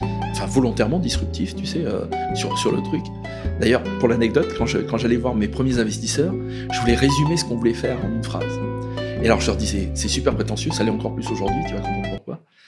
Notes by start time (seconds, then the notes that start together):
0.00 A1 A2 G3 C#4 G4 A5
0.22 A5
0.40 G3
0.58 E3
0.97 C#4
1.14 E2
1.54 G3
1.72 E3 C#4
2.11 G4 F#5
2.29 A1 A2 G3 C#4 G4
2.50 B5
2.68 G3 A5
2.86 E3
3.24 C#4 E5
3.44 E2 C#5
3.84 G3 B4
4.02 E3 C#4
4.41 G4 A4
4.58 D2 D3 C4 F#4
4.97 C4
5.15 A3
5.54 F#4
5.73 A1 A2
6.14 C4
6.31 A3 F#4
6.70 F#4 F#5
6.88 D2 D3 C4 F#4
7.09 B5
7.26 C4 A5
7.46 A3
7.84 F#4 E5
8.01 A1 A2 C5
8.41 C4 B4
8.61 A3 F#4
8.97 F#4 D5
9.16 D2 D3 C4 F#4
9.57 C4
9.75 A3
10.14 F#4
10.31 A1 A2
10.70 C4 A5
10.90 A3 F#4
11.26 F#4 A5
11.46 A1 A2 G3 C#4 G4 G5
11.65 E5
11.84 G3 G5
12.04 E3 E5